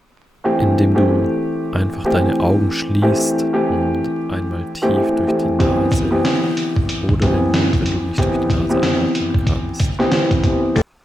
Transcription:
0.44 E3 A3 C4 G4
0.95 E3 A3 C4 G4
2.04 E3 A3 C4 G4
3.02 E3 A3 C4 G4
3.53 E3 A3 C4 G4
4.82 E3 A3 C4 G4
4.95 E3 A3 C4 G4
5.27 E3 A3 C4 G4
5.59 E3 B3 C4 G4, kick, closed hi-hat
5.92 kick, closed hi-hat
6.11 E3 B3 C4 G4
6.25 snare, closed hi-hat
6.57 closed hi-hat
6.76 kick
6.89 closed hi-hat
7.09 kick
7.22 E3 B3 C4 G4, kick, closed hi-hat
7.54 snare, closed hi-hat
7.73 kick, closed hi-hat
7.86 closed hi-hat
8.18 E3 B3 C4 G4, kick, closed hi-hat
8.50 kick, closed hi-hat
8.69 E3 B3 C4 G4
8.83 snare, closed hi-hat
9.15 closed hi-hat
9.34 kick
9.47 kick, closed hi-hat
9.80 kick, closed hi-hat
9.99 E3 B3 C4 G4, snare
10.12 E3 B3 C4 G4, snare, closed hi-hat
10.31 kick, closed hi-hat
10.44 E3 B3 C4 G4, kick, closed hi-hat
10.76 A1 E3 A3 C4 G4 A4 E5 A5 C6, kick, closed hi-hat, shaker

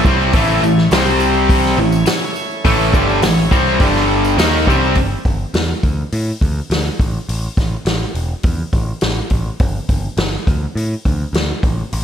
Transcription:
Already playing: C#4 E4 A4 C#5
0.05 C2 C3 G3 C4, kick, tambourine
0.21 tambourine
0.33 A1 A2 E3 A3, kick, open hi-hat, tambourine
0.50 tambourine
0.62 A1 A2 E3, tambourine
0.78 snare
0.91 C2 C3 G3 C4 G4 C5, snare, open hi-hat, tambourine
1.05 tambourine
1.20 tambourine
1.34 tambourine
1.49 kick, open hi-hat
1.64 snare, tambourine
1.77 A1 A2 E3 A3 C#4 E4 C#5, tambourine
1.92 tambourine
2.06 muted overdriven electric guitar stroke, muted picked electric bass stroke, muted distorted electric guitar stroke, snare, open hi-hat, tambourine
2.36 tambourine
2.51 tambourine
2.65 A1 A2 E3 A3, kick, open hi-hat, tambourine
2.79 tambourine
2.93 G1 G2 D3 G3, kick, tambourine
3.09 tambourine
3.21 A1 A2 E3, snare, open hi-hat, tambourine
3.38 tambourine
3.51 C2 C3 G3 C4, kick, tambourine
3.66 tambourine
3.79 G1 G2 D3 G3, kick, open hi-hat, tambourine
3.84 D4 G4 D5
3.96 snare, tambourine
4.11 tambourine
4.25 tambourine
4.37 D#2 D#3 A#3 C#4 D#4 E4 A4 E5, snare, open hi-hat, tambourine
4.56 tambourine
4.67 C2 C3 G3 C4, kick, tambourine
4.85 tambourine
4.95 G1, kick, open hi-hat
5.25 G1, kick, open hi-hat
5.54 E2, snare, open hi-hat
5.83 D2, kick, open hi-hat
6.12 A2, open hi-hat
6.41 D2, kick, open hi-hat
6.70 D2, snare, open hi-hat
6.99 A1, kick, open hi-hat
7.29 A1, open hi-hat
7.57 A1, kick, snare, open hi-hat
7.85 A1, snare, open hi-hat
8.15 E1, open hi-hat
8.43 E2, kick, open hi-hat
8.73 A1, kick, open hi-hat
9.01 A1, snare, open hi-hat
9.30 A1, kick, open hi-hat
9.60 G1, kick, open hi-hat
9.89 G1, kick, open hi-hat
10.17 G1, snare, open hi-hat
10.47 D2, kick, open hi-hat
10.75 A2, open hi-hat
11.05 D2, kick, open hi-hat
11.33 D2, snare, open hi-hat
11.63 A1, kick, open hi-hat
11.93 A1, open hi-hat

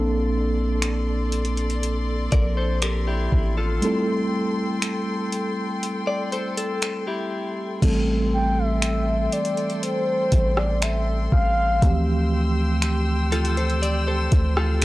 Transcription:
Already playing: A#1 F3 A#3 C4 D4 A4 D5 C6
0.82 finger snap, closed hi-hat
1.32 closed hi-hat
1.45 closed hi-hat
1.57 closed hi-hat
1.70 closed hi-hat
1.83 closed hi-hat
2.32 A#1 A#4 D5, kick, closed hi-hat
2.57 A4 C5
2.82 G4 A#4, finger snap, closed hi-hat
3.07 E4 G4
3.32 A1, kick
3.57 F4 A4
3.82 G3 A3 C4 E4 A4 G5, closed hi-hat
4.82 finger snap, closed hi-hat
5.32 closed hi-hat
5.83 closed hi-hat
6.07 D5
6.32 A4 C5, closed hi-hat
6.57 A4, closed hi-hat
6.82 finger snap, closed hi-hat
7.07 E4 G4
7.82 A1 E3 G3 A3 C4 A4 G5 C6, kick, closed hi-hat, crash
8.34 G5
8.58 E5
8.82 finger snap, closed hi-hat
9.32 D5, closed hi-hat
9.45 closed hi-hat
9.57 closed hi-hat
9.70 closed hi-hat
9.83 C5, closed hi-hat
10.32 A1, kick, closed hi-hat
10.57 D5, cross-stick
10.82 E5, finger snap, closed hi-hat
11.32 A1 F5, kick
11.82 D2 E3 F3 A3 C4 G4 G5 E6, kick, closed hi-hat
12.82 finger snap, closed hi-hat
13.32 F4 A4, closed hi-hat
13.45 closed hi-hat
13.57 A4 C5, closed hi-hat
13.70 closed hi-hat
13.82 D5, closed hi-hat
14.07 A4 C5
14.32 D2, kick, closed hi-hat
14.57 F4 A4, cross-stick

